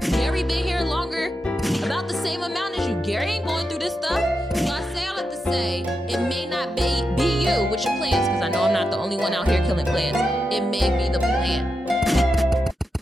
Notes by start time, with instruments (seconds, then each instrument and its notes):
Already playing: ukulele C#4 F4 C5
0.11 upright bass C2, ukulele C4 E4 G4 A#4
0.49 ukulele C4 E4 A#4
0.78 ukulele C4 E4 G4 A#4
1.17 ukulele C4 E4 A#4
1.44 upright bass G2, ukulele C4 E4 G4 A#4
1.84 ukulele C4 E4 A#4
2.12 ukulele C4 E4 G4 A#4
2.50 ukulele C4 E4 A#4
2.77 upright bass F2, ukulele D4 F4 A4 C5
3.17 ukulele D4 F4 C5, resonator guitar played with a steel bar C5
3.43 ukulele D4 F4 A4 C5
3.49 resonator guitar played with a steel bar D5
3.82 ukulele D4 F4 C5
4.09 upright bass C2, ukulele D4 F4 A4 C5
4.16 resonator guitar played with a steel bar F5
4.50 ukulele D4 F4 C5
4.77 ukulele D4 F4 A4 C5
5.17 ukulele D4 F4 C5
5.45 upright bass F2, ukulele C4 F4 G#4 C5
5.84 steel-string acoustic guitar F3, ukulele F4, resonator guitar played with a steel bar C#5
6.11 steel-string acoustic guitar F3, ukulele C4 F4 G#4 C5, resonator guitar played with a steel bar C#5
6.25 resonator guitar played with a steel bar C5
6.51 ukulele C4 F4 C5
6.77 upright bass C2, steel-string acoustic guitar F3, ukulele C4 F4 G#4 C5
6.81 resonator guitar played with a steel bar A#4
7.18 steel-string acoustic guitar C3, ukulele C4 F4 C5, resonator guitar played with a steel bar G#4
7.44 steel-string acoustic guitar G#3, ukulele C4 F4 G#4 C5, resonator guitar played with a steel bar F5
7.83 steel-string acoustic guitar C4, ukulele C4 F4 C5, resonator guitar played with a steel bar G#5
8.11 upright bass G2, steel-string acoustic guitar B3, ukulele D4 F4 G4 B4, resonator guitar played with a steel bar G5
8.51 steel-string acoustic guitar G3, ukulele D4 F4 B4, resonator guitar played with a steel bar E5
8.78 ukulele D4 F4 G4 B4
9.18 steel-string acoustic guitar F3, ukulele D4 F4 B4, resonator guitar played with a steel bar D5
9.45 upright bass D2, steel-string acoustic guitar F3, ukulele D4 F4 G4, resonator guitar played with a steel bar C5
9.85 steel-string acoustic guitar D3, ukulele D4 F4 B4, resonator guitar played with a steel bar B4
10.11 steel-string acoustic guitar B3, ukulele D4 F4 G4 B4, resonator guitar played with a steel bar G5
10.51 ukulele D4 F4 B4
10.80 upright bass C2, steel-string acoustic guitar G#3, ukulele C4 F4 G#4 C5, resonator guitar played with a steel bar F5
11.19 steel-string acoustic guitar C4, ukulele C4 F4 C5, resonator guitar played with a steel bar G#5
11.47 ukulele C4 F4 G#4 C5
11.85 steel-string acoustic guitar G#3, ukulele C4 F4 C5
11.90 resonator guitar played with a steel bar F5
12.13 upright bass C2, steel-string acoustic guitar G#3, ukulele C4 E4 G4 C5, resonator guitar played with a steel bar F5
12.25 steel-string acoustic guitar G3, resonator guitar played with a steel bar E5
12.53 ukulele C4 E4 C5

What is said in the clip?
Gary been here longer, about the same amount as you. Gary ain't going through this stuff. So I say all have to say, it may not be, be you with your plants, because I know I'm not the only one out here killing plants. It may be the plant.